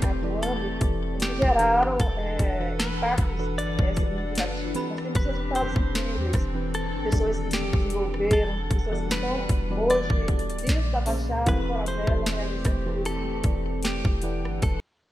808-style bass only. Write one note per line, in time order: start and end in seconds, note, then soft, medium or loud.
0.02 0.78 E1 loud
0.81 1.40 E1 loud
1.42 1.83 E1 loud
1.81 1.99 G1 loud
2.00 2.37 E1 loud
2.39 3.15 E1 loud
3.18 3.59 E1 loud
3.57 3.78 G1 medium
3.79 4.38 E1 loud
4.36 4.74 F#1 loud
5.15 5.74 E1 loud
5.76 6.17 E1 loud
6.16 6.33 E2 loud
6.34 6.96 E1 loud
6.95 7.12 G1 medium
7.12 7.71 E1 loud
7.73 8.29 E1 loud
8.31 8.69 E1 loud
8.71 9.46 E1 loud
9.49 10.08 E1 loud
10.10 10.51 E1 loud
10.49 10.67 D1 loud
10.68 11.30 A#1 loud
11.28 11.46 C#2 loud
11.47 12.05 E1 loud
12.07 12.63 E1 loud
12.65 13.41 E1 loud
13.44 14.02 E1 loud
14.05 14.46 E1 loud
14.44 14.62 G1 loud
14.63 14.80 E1 loud